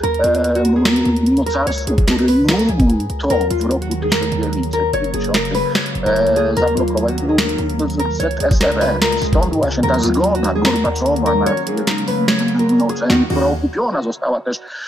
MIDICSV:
0, 0, Header, 1, 6, 480
1, 0, Start_track
1, 0, Key_signature, -6, "minor"
1, 0, Tempo, 408163
1, 42, Time_signature, 4, 2, 24, 8
1, 17265, End_track
2, 0, Start_track
2, 0, Title_t, "Nylon-string guitar"
2, 0, Program_c, 0, 24
2, 40, Note_on_c, 0, 70, 108
2, 233, Note_off_c, 0, 70, 0
2, 281, Note_on_c, 0, 65, 77
2, 627, Note_off_c, 0, 65, 0
2, 649, Note_on_c, 0, 66, 77
2, 841, Note_off_c, 0, 66, 0
2, 892, Note_on_c, 0, 68, 76
2, 981, Note_off_c, 0, 68, 0
2, 1003, Note_on_c, 0, 70, 87
2, 1679, Note_off_c, 0, 70, 0
2, 1720, Note_on_c, 0, 70, 89
2, 1913, Note_off_c, 0, 70, 0
2, 1959, Note_on_c, 0, 73, 98
2, 2153, Note_off_c, 0, 73, 0
2, 2204, Note_on_c, 0, 68, 68
2, 2395, Note_off_c, 0, 68, 0
2, 2440, Note_on_c, 0, 70, 84
2, 2633, Note_off_c, 0, 70, 0
2, 2687, Note_on_c, 0, 71, 87
2, 2877, Note_off_c, 0, 71, 0
2, 2922, Note_on_c, 0, 70, 77
2, 3114, Note_off_c, 0, 70, 0
2, 3164, Note_on_c, 0, 68, 72
2, 3840, Note_off_c, 0, 68, 0
2, 3885, Note_on_c, 0, 70, 103
2, 4076, Note_off_c, 0, 70, 0
2, 4122, Note_on_c, 0, 65, 85
2, 4468, Note_off_c, 0, 65, 0
2, 4486, Note_on_c, 0, 66, 75
2, 4680, Note_off_c, 0, 66, 0
2, 4729, Note_on_c, 0, 68, 83
2, 4820, Note_off_c, 0, 68, 0
2, 4844, Note_on_c, 0, 70, 85
2, 5520, Note_off_c, 0, 70, 0
2, 5567, Note_on_c, 0, 70, 77
2, 5757, Note_off_c, 0, 70, 0
2, 5806, Note_on_c, 0, 73, 98
2, 5997, Note_off_c, 0, 73, 0
2, 6045, Note_on_c, 0, 68, 88
2, 6236, Note_off_c, 0, 68, 0
2, 6282, Note_on_c, 0, 70, 83
2, 6474, Note_off_c, 0, 70, 0
2, 6524, Note_on_c, 0, 71, 87
2, 6715, Note_off_c, 0, 71, 0
2, 6767, Note_on_c, 0, 73, 83
2, 7110, Note_off_c, 0, 73, 0
2, 7129, Note_on_c, 0, 70, 76
2, 7461, Note_off_c, 0, 70, 0
2, 7484, Note_on_c, 0, 68, 83
2, 7676, Note_off_c, 0, 68, 0
2, 7722, Note_on_c, 0, 70, 109
2, 7914, Note_off_c, 0, 70, 0
2, 7961, Note_on_c, 0, 65, 74
2, 8307, Note_off_c, 0, 65, 0
2, 8328, Note_on_c, 0, 66, 76
2, 8520, Note_off_c, 0, 66, 0
2, 8571, Note_on_c, 0, 68, 76
2, 8661, Note_off_c, 0, 68, 0
2, 8681, Note_on_c, 0, 70, 83
2, 9359, Note_off_c, 0, 70, 0
2, 9400, Note_on_c, 0, 70, 88
2, 9593, Note_off_c, 0, 70, 0
2, 9639, Note_on_c, 0, 73, 101
2, 9832, Note_off_c, 0, 73, 0
2, 9883, Note_on_c, 0, 68, 70
2, 10074, Note_off_c, 0, 68, 0
2, 10120, Note_on_c, 0, 70, 82
2, 10313, Note_off_c, 0, 70, 0
2, 10366, Note_on_c, 0, 71, 86
2, 10556, Note_off_c, 0, 71, 0
2, 10602, Note_on_c, 0, 70, 78
2, 10794, Note_off_c, 0, 70, 0
2, 10845, Note_on_c, 0, 68, 76
2, 11521, Note_off_c, 0, 68, 0
2, 11562, Note_on_c, 0, 70, 98
2, 11754, Note_off_c, 0, 70, 0
2, 11807, Note_on_c, 0, 65, 82
2, 12150, Note_off_c, 0, 65, 0
2, 12171, Note_on_c, 0, 66, 76
2, 12363, Note_off_c, 0, 66, 0
2, 12411, Note_on_c, 0, 68, 84
2, 12501, Note_off_c, 0, 68, 0
2, 12525, Note_on_c, 0, 70, 85
2, 13200, Note_off_c, 0, 70, 0
2, 13241, Note_on_c, 0, 70, 77
2, 13434, Note_off_c, 0, 70, 0
2, 13480, Note_on_c, 0, 73, 104
2, 13673, Note_off_c, 0, 73, 0
2, 13722, Note_on_c, 0, 68, 88
2, 13914, Note_off_c, 0, 68, 0
2, 13961, Note_on_c, 0, 70, 75
2, 14153, Note_off_c, 0, 70, 0
2, 14204, Note_on_c, 0, 71, 84
2, 14395, Note_off_c, 0, 71, 0
2, 14440, Note_on_c, 0, 73, 94
2, 14786, Note_off_c, 0, 73, 0
2, 14810, Note_on_c, 0, 70, 80
2, 15142, Note_off_c, 0, 70, 0
2, 15163, Note_on_c, 0, 68, 82
2, 15355, Note_off_c, 0, 68, 0
2, 15402, Note_on_c, 0, 66, 88
2, 15541, Note_off_c, 0, 66, 0
2, 15642, Note_on_c, 0, 66, 85
2, 15866, Note_off_c, 0, 66, 0
2, 17265, End_track
3, 0, Start_track
3, 0, Title_t, "Grand piano"
3, 0, Program_c, 1, 0
3, 11522, Note_on_c, 1, 51, 69
3, 11565, Note_on_c, 1, 58, 65
3, 11609, Note_on_c, 1, 54, 75
3, 11761, Control_c, 1, 64, 127
3, 13423, Note_off_c, 1, 51, 0
3, 13424, Note_off_c, 1, 54, 0
3, 13442, Note_on_c, 1, 54, 65
3, 13445, Note_off_c, 1, 58, 0
3, 13486, Note_on_c, 1, 61, 64
3, 13499, Control_c, 1, 64, 0
3, 13529, Note_on_c, 1, 70, 73
3, 13717, Control_c, 1, 64, 127
3, 15343, Note_off_c, 1, 54, 0
3, 15366, Note_off_c, 1, 61, 0
3, 15388, Note_off_c, 1, 70, 0
3, 15402, Note_on_c, 1, 51, 85
3, 15402, Note_on_c, 1, 58, 77
3, 15402, Note_on_c, 1, 66, 95
3, 15419, Control_c, 1, 64, 0
3, 15541, Note_off_c, 1, 51, 0
3, 15541, Note_off_c, 1, 66, 0
3, 15542, Note_off_c, 1, 58, 0
3, 15642, Note_on_c, 1, 51, 85
3, 15642, Note_on_c, 1, 58, 82
3, 15642, Note_on_c, 1, 66, 93
3, 15865, Note_off_c, 1, 66, 0
3, 15866, Note_off_c, 1, 51, 0
3, 15866, Note_off_c, 1, 58, 0
3, 17265, End_track
4, 0, Start_track
4, 0, Title_t, "Analog synth pad"
4, 0, Program_c, 2, 89
4, 3881, Note_on_c, 2, 54, 91
4, 3882, Note_on_c, 2, 51, 84
4, 3882, Note_on_c, 2, 58, 76
4, 5783, Note_off_c, 2, 51, 0
4, 5802, Note_on_c, 2, 49, 83
4, 7683, Note_off_c, 2, 54, 0
4, 7703, Note_off_c, 2, 49, 0
4, 7722, Note_on_c, 2, 51, 83
4, 7723, Note_on_c, 2, 54, 95
4, 9595, Note_off_c, 2, 58, 0
4, 9623, Note_off_c, 2, 51, 0
4, 9623, Note_off_c, 2, 54, 0
4, 9642, Note_on_c, 2, 49, 82
4, 9642, Note_on_c, 2, 56, 75
4, 9642, Note_on_c, 2, 65, 89
4, 11543, Note_off_c, 2, 49, 0
4, 11543, Note_off_c, 2, 56, 0
4, 11543, Note_off_c, 2, 65, 0
4, 11562, Note_on_c, 2, 51, 85
4, 11562, Note_on_c, 2, 54, 90
4, 11563, Note_on_c, 2, 58, 73
4, 13463, Note_off_c, 2, 51, 0
4, 13482, Note_on_c, 2, 49, 84
4, 15364, Note_off_c, 2, 54, 0
4, 15364, Note_off_c, 2, 58, 0
4, 15383, Note_off_c, 2, 49, 0
4, 15403, Note_on_c, 2, 51, 69
4, 15403, Note_on_c, 2, 58, 67
4, 15404, Note_on_c, 2, 66, 81
4, 15626, Note_off_c, 2, 51, 0
4, 15626, Note_off_c, 2, 58, 0
4, 15626, Note_off_c, 2, 66, 0
4, 17265, End_track
5, 0, Start_track
5, 0, Title_t, "808-style bass"
5, 0, Program_c, 3, 38
5, 42, Note_on_c, 3, 39, 113
5, 273, Note_off_c, 3, 39, 0
5, 282, Note_on_c, 3, 39, 100
5, 1204, Note_off_c, 3, 39, 0
5, 1242, Note_on_c, 3, 39, 106
5, 1934, Note_off_c, 3, 39, 0
5, 1962, Note_on_c, 3, 37, 109
5, 2193, Note_off_c, 3, 37, 0
5, 2202, Note_on_c, 3, 37, 104
5, 3124, Note_off_c, 3, 37, 0
5, 3162, Note_on_c, 3, 37, 109
5, 3529, Note_on_c, 3, 44, 96
5, 3546, Note_off_c, 3, 37, 0
5, 3636, Note_off_c, 3, 44, 0
5, 3642, Note_on_c, 3, 37, 103
5, 3873, Note_off_c, 3, 37, 0
5, 3882, Note_on_c, 3, 39, 112
5, 4113, Note_off_c, 3, 39, 0
5, 4122, Note_on_c, 3, 39, 101
5, 4842, Note_on_c, 3, 41, 95
5, 4860, Note_off_c, 3, 39, 0
5, 4970, Note_on_c, 3, 39, 99
5, 4988, Note_off_c, 3, 41, 0
5, 5077, Note_off_c, 3, 39, 0
5, 5082, Note_on_c, 3, 39, 104
5, 5773, Note_off_c, 3, 39, 0
5, 5802, Note_on_c, 3, 30, 113
5, 6033, Note_off_c, 3, 30, 0
5, 6043, Note_on_c, 3, 30, 101
5, 6625, Note_off_c, 3, 30, 0
5, 7002, Note_on_c, 3, 30, 103
5, 7122, Note_off_c, 3, 30, 0
5, 7129, Note_on_c, 3, 30, 104
5, 7369, Note_on_c, 3, 37, 98
5, 7387, Note_off_c, 3, 30, 0
5, 7704, Note_off_c, 3, 37, 0
5, 7722, Note_on_c, 3, 39, 112
5, 7953, Note_off_c, 3, 39, 0
5, 7961, Note_on_c, 3, 39, 99
5, 8884, Note_off_c, 3, 39, 0
5, 8922, Note_on_c, 3, 39, 105
5, 9613, Note_off_c, 3, 39, 0
5, 9642, Note_on_c, 3, 37, 110
5, 9873, Note_off_c, 3, 37, 0
5, 9883, Note_on_c, 3, 37, 99
5, 10804, Note_off_c, 3, 37, 0
5, 10842, Note_on_c, 3, 37, 110
5, 11210, Note_on_c, 3, 44, 97
5, 11228, Note_off_c, 3, 37, 0
5, 11317, Note_off_c, 3, 44, 0
5, 11323, Note_on_c, 3, 37, 104
5, 11553, Note_off_c, 3, 37, 0
5, 11563, Note_on_c, 3, 39, 111
5, 11793, Note_off_c, 3, 39, 0
5, 11802, Note_on_c, 3, 39, 104
5, 12522, Note_on_c, 3, 41, 98
5, 12539, Note_off_c, 3, 39, 0
5, 12649, Note_on_c, 3, 39, 98
5, 12667, Note_off_c, 3, 41, 0
5, 12757, Note_off_c, 3, 39, 0
5, 12762, Note_on_c, 3, 39, 108
5, 13453, Note_off_c, 3, 39, 0
5, 15402, Note_on_c, 3, 39, 108
5, 15542, Note_off_c, 3, 39, 0
5, 15642, Note_on_c, 3, 39, 108
5, 16089, Note_off_c, 3, 39, 0
5, 17265, End_track
6, 0, Start_track
6, 0, Title_t, "Drums"
6, 42, Note_on_c, 9, 42, 87
6, 159, Note_off_c, 9, 42, 0
6, 170, Note_on_c, 9, 42, 49
6, 281, Note_off_c, 9, 42, 0
6, 281, Note_on_c, 9, 42, 98
6, 399, Note_off_c, 9, 42, 0
6, 407, Note_on_c, 9, 42, 66
6, 521, Note_off_c, 9, 42, 0
6, 521, Note_on_c, 9, 42, 78
6, 639, Note_off_c, 9, 42, 0
6, 650, Note_on_c, 9, 42, 58
6, 763, Note_off_c, 9, 42, 0
6, 763, Note_on_c, 9, 42, 79
6, 880, Note_off_c, 9, 42, 0
6, 1003, Note_on_c, 9, 38, 116
6, 1004, Note_on_c, 9, 42, 77
6, 1121, Note_off_c, 9, 38, 0
6, 1122, Note_off_c, 9, 42, 0
6, 1131, Note_on_c, 9, 42, 87
6, 1239, Note_off_c, 9, 42, 0
6, 1239, Note_on_c, 9, 42, 56
6, 1357, Note_off_c, 9, 42, 0
6, 1370, Note_on_c, 9, 42, 57
6, 1486, Note_off_c, 9, 42, 0
6, 1486, Note_on_c, 9, 42, 69
6, 1604, Note_off_c, 9, 42, 0
6, 1609, Note_on_c, 9, 42, 60
6, 1723, Note_off_c, 9, 42, 0
6, 1723, Note_on_c, 9, 42, 70
6, 1840, Note_off_c, 9, 42, 0
6, 1963, Note_on_c, 9, 42, 89
6, 2080, Note_off_c, 9, 42, 0
6, 2091, Note_on_c, 9, 42, 49
6, 2201, Note_off_c, 9, 42, 0
6, 2201, Note_on_c, 9, 42, 101
6, 2319, Note_off_c, 9, 42, 0
6, 2327, Note_on_c, 9, 42, 64
6, 2328, Note_on_c, 9, 36, 97
6, 2441, Note_off_c, 9, 42, 0
6, 2441, Note_on_c, 9, 42, 78
6, 2442, Note_on_c, 9, 38, 97
6, 2446, Note_off_c, 9, 36, 0
6, 2558, Note_off_c, 9, 42, 0
6, 2560, Note_off_c, 9, 38, 0
6, 2570, Note_on_c, 9, 42, 56
6, 2682, Note_on_c, 9, 46, 89
6, 2688, Note_off_c, 9, 42, 0
6, 2799, Note_off_c, 9, 46, 0
6, 2922, Note_on_c, 9, 38, 122
6, 2924, Note_on_c, 9, 42, 78
6, 3040, Note_off_c, 9, 38, 0
6, 3041, Note_off_c, 9, 42, 0
6, 3050, Note_on_c, 9, 42, 87
6, 3159, Note_off_c, 9, 42, 0
6, 3159, Note_on_c, 9, 42, 55
6, 3276, Note_off_c, 9, 42, 0
6, 3288, Note_on_c, 9, 36, 95
6, 3289, Note_on_c, 9, 42, 59
6, 3405, Note_off_c, 9, 42, 0
6, 3405, Note_on_c, 9, 42, 68
6, 3406, Note_off_c, 9, 36, 0
6, 3523, Note_off_c, 9, 42, 0
6, 3528, Note_on_c, 9, 42, 58
6, 3642, Note_off_c, 9, 42, 0
6, 3642, Note_on_c, 9, 42, 70
6, 3759, Note_off_c, 9, 42, 0
6, 3882, Note_on_c, 9, 42, 87
6, 3999, Note_off_c, 9, 42, 0
6, 4010, Note_on_c, 9, 42, 49
6, 4121, Note_off_c, 9, 42, 0
6, 4121, Note_on_c, 9, 42, 101
6, 4239, Note_off_c, 9, 42, 0
6, 4247, Note_on_c, 9, 42, 63
6, 4361, Note_off_c, 9, 42, 0
6, 4361, Note_on_c, 9, 42, 77
6, 4478, Note_off_c, 9, 42, 0
6, 4491, Note_on_c, 9, 42, 57
6, 4602, Note_off_c, 9, 42, 0
6, 4602, Note_on_c, 9, 42, 82
6, 4720, Note_off_c, 9, 42, 0
6, 4842, Note_on_c, 9, 38, 121
6, 4844, Note_on_c, 9, 42, 77
6, 4960, Note_off_c, 9, 38, 0
6, 4961, Note_off_c, 9, 42, 0
6, 4970, Note_on_c, 9, 42, 88
6, 5078, Note_off_c, 9, 42, 0
6, 5078, Note_on_c, 9, 42, 57
6, 5196, Note_off_c, 9, 42, 0
6, 5209, Note_on_c, 9, 42, 58
6, 5326, Note_off_c, 9, 42, 0
6, 5326, Note_on_c, 9, 42, 69
6, 5443, Note_off_c, 9, 42, 0
6, 5449, Note_on_c, 9, 42, 60
6, 5562, Note_off_c, 9, 42, 0
6, 5562, Note_on_c, 9, 42, 69
6, 5680, Note_off_c, 9, 42, 0
6, 5802, Note_on_c, 9, 42, 91
6, 5920, Note_off_c, 9, 42, 0
6, 5930, Note_on_c, 9, 42, 48
6, 6041, Note_off_c, 9, 42, 0
6, 6041, Note_on_c, 9, 42, 105
6, 6159, Note_off_c, 9, 42, 0
6, 6167, Note_on_c, 9, 42, 62
6, 6281, Note_off_c, 9, 42, 0
6, 6281, Note_on_c, 9, 42, 80
6, 6283, Note_on_c, 9, 38, 94
6, 6399, Note_off_c, 9, 42, 0
6, 6400, Note_off_c, 9, 38, 0
6, 6411, Note_on_c, 9, 42, 57
6, 6522, Note_on_c, 9, 46, 92
6, 6528, Note_off_c, 9, 42, 0
6, 6640, Note_off_c, 9, 46, 0
6, 6763, Note_on_c, 9, 38, 119
6, 6764, Note_on_c, 9, 42, 79
6, 6880, Note_off_c, 9, 38, 0
6, 6882, Note_off_c, 9, 42, 0
6, 6891, Note_on_c, 9, 42, 88
6, 6999, Note_off_c, 9, 42, 0
6, 6999, Note_on_c, 9, 42, 55
6, 7117, Note_off_c, 9, 42, 0
6, 7130, Note_on_c, 9, 42, 59
6, 7246, Note_off_c, 9, 42, 0
6, 7246, Note_on_c, 9, 42, 68
6, 7364, Note_off_c, 9, 42, 0
6, 7369, Note_on_c, 9, 42, 59
6, 7482, Note_off_c, 9, 42, 0
6, 7482, Note_on_c, 9, 42, 71
6, 7600, Note_off_c, 9, 42, 0
6, 7723, Note_on_c, 9, 42, 91
6, 7840, Note_off_c, 9, 42, 0
6, 7850, Note_on_c, 9, 42, 48
6, 7961, Note_off_c, 9, 42, 0
6, 7961, Note_on_c, 9, 42, 98
6, 8079, Note_off_c, 9, 42, 0
6, 8088, Note_on_c, 9, 42, 65
6, 8201, Note_off_c, 9, 42, 0
6, 8201, Note_on_c, 9, 42, 78
6, 8319, Note_off_c, 9, 42, 0
6, 8331, Note_on_c, 9, 42, 56
6, 8443, Note_off_c, 9, 42, 0
6, 8443, Note_on_c, 9, 42, 82
6, 8560, Note_off_c, 9, 42, 0
6, 8683, Note_on_c, 9, 38, 118
6, 8684, Note_on_c, 9, 42, 77
6, 8800, Note_off_c, 9, 38, 0
6, 8802, Note_off_c, 9, 42, 0
6, 8810, Note_on_c, 9, 42, 87
6, 8919, Note_off_c, 9, 42, 0
6, 8919, Note_on_c, 9, 42, 56
6, 9036, Note_off_c, 9, 42, 0
6, 9049, Note_on_c, 9, 42, 59
6, 9165, Note_off_c, 9, 42, 0
6, 9165, Note_on_c, 9, 42, 69
6, 9283, Note_off_c, 9, 42, 0
6, 9289, Note_on_c, 9, 42, 59
6, 9402, Note_off_c, 9, 42, 0
6, 9402, Note_on_c, 9, 42, 72
6, 9520, Note_off_c, 9, 42, 0
6, 9642, Note_on_c, 9, 42, 86
6, 9760, Note_off_c, 9, 42, 0
6, 9770, Note_on_c, 9, 42, 48
6, 9882, Note_off_c, 9, 42, 0
6, 9882, Note_on_c, 9, 42, 99
6, 9999, Note_off_c, 9, 42, 0
6, 10008, Note_on_c, 9, 42, 62
6, 10009, Note_on_c, 9, 36, 96
6, 10121, Note_off_c, 9, 42, 0
6, 10121, Note_on_c, 9, 42, 79
6, 10123, Note_on_c, 9, 38, 94
6, 10126, Note_off_c, 9, 36, 0
6, 10239, Note_off_c, 9, 42, 0
6, 10240, Note_off_c, 9, 38, 0
6, 10251, Note_on_c, 9, 42, 56
6, 10362, Note_on_c, 9, 46, 85
6, 10368, Note_off_c, 9, 42, 0
6, 10480, Note_off_c, 9, 46, 0
6, 10603, Note_on_c, 9, 38, 121
6, 10604, Note_on_c, 9, 42, 77
6, 10720, Note_off_c, 9, 38, 0
6, 10722, Note_off_c, 9, 42, 0
6, 10730, Note_on_c, 9, 42, 89
6, 10838, Note_off_c, 9, 42, 0
6, 10838, Note_on_c, 9, 42, 56
6, 10956, Note_off_c, 9, 42, 0
6, 10968, Note_on_c, 9, 36, 94
6, 10969, Note_on_c, 9, 42, 56
6, 11085, Note_off_c, 9, 42, 0
6, 11085, Note_on_c, 9, 42, 71
6, 11086, Note_off_c, 9, 36, 0
6, 11203, Note_off_c, 9, 42, 0
6, 11208, Note_on_c, 9, 42, 57
6, 11321, Note_off_c, 9, 42, 0
6, 11321, Note_on_c, 9, 42, 71
6, 11439, Note_off_c, 9, 42, 0
6, 11561, Note_on_c, 9, 42, 92
6, 11679, Note_off_c, 9, 42, 0
6, 11689, Note_on_c, 9, 42, 51
6, 11800, Note_off_c, 9, 42, 0
6, 11800, Note_on_c, 9, 42, 103
6, 11918, Note_off_c, 9, 42, 0
6, 11926, Note_on_c, 9, 42, 63
6, 12040, Note_off_c, 9, 42, 0
6, 12040, Note_on_c, 9, 42, 81
6, 12158, Note_off_c, 9, 42, 0
6, 12170, Note_on_c, 9, 42, 58
6, 12281, Note_off_c, 9, 42, 0
6, 12281, Note_on_c, 9, 42, 82
6, 12399, Note_off_c, 9, 42, 0
6, 12522, Note_on_c, 9, 38, 119
6, 12523, Note_on_c, 9, 42, 78
6, 12640, Note_off_c, 9, 38, 0
6, 12641, Note_off_c, 9, 42, 0
6, 12650, Note_on_c, 9, 42, 90
6, 12759, Note_off_c, 9, 42, 0
6, 12759, Note_on_c, 9, 42, 55
6, 12876, Note_off_c, 9, 42, 0
6, 12889, Note_on_c, 9, 42, 59
6, 13005, Note_off_c, 9, 42, 0
6, 13005, Note_on_c, 9, 42, 68
6, 13122, Note_off_c, 9, 42, 0
6, 13128, Note_on_c, 9, 42, 60
6, 13241, Note_off_c, 9, 42, 0
6, 13241, Note_on_c, 9, 42, 70
6, 13359, Note_off_c, 9, 42, 0
6, 13482, Note_on_c, 9, 42, 90
6, 13599, Note_off_c, 9, 42, 0
6, 13610, Note_on_c, 9, 42, 52
6, 13721, Note_off_c, 9, 42, 0
6, 13721, Note_on_c, 9, 42, 103
6, 13839, Note_off_c, 9, 42, 0
6, 13847, Note_on_c, 9, 42, 64
6, 13960, Note_off_c, 9, 42, 0
6, 13960, Note_on_c, 9, 42, 80
6, 13962, Note_on_c, 9, 38, 96
6, 14078, Note_off_c, 9, 42, 0
6, 14080, Note_off_c, 9, 38, 0
6, 14090, Note_on_c, 9, 42, 59
6, 14202, Note_on_c, 9, 46, 92
6, 14208, Note_off_c, 9, 42, 0
6, 14319, Note_off_c, 9, 46, 0
6, 14442, Note_on_c, 9, 38, 121
6, 14444, Note_on_c, 9, 42, 79
6, 14560, Note_off_c, 9, 38, 0
6, 14561, Note_off_c, 9, 42, 0
6, 14570, Note_on_c, 9, 42, 89
6, 14679, Note_off_c, 9, 42, 0
6, 14679, Note_on_c, 9, 42, 57
6, 14796, Note_off_c, 9, 42, 0
6, 14810, Note_on_c, 9, 42, 57
6, 14926, Note_off_c, 9, 42, 0
6, 14926, Note_on_c, 9, 42, 69
6, 15043, Note_off_c, 9, 42, 0
6, 15049, Note_on_c, 9, 42, 59
6, 15163, Note_off_c, 9, 42, 0
6, 15163, Note_on_c, 9, 42, 70
6, 15280, Note_off_c, 9, 42, 0
6, 15403, Note_on_c, 9, 38, 90
6, 15520, Note_off_c, 9, 38, 0
6, 15642, Note_on_c, 9, 49, 90
6, 15760, Note_off_c, 9, 49, 0
6, 17265, End_track
0, 0, End_of_file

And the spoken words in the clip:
e, mocarstwem, który mógł to w roku 1990 e, zablokować, był ZSRR. I stąd właśnie ta zgoda Gorbaczowa na zjednoczenie, która okupiona została też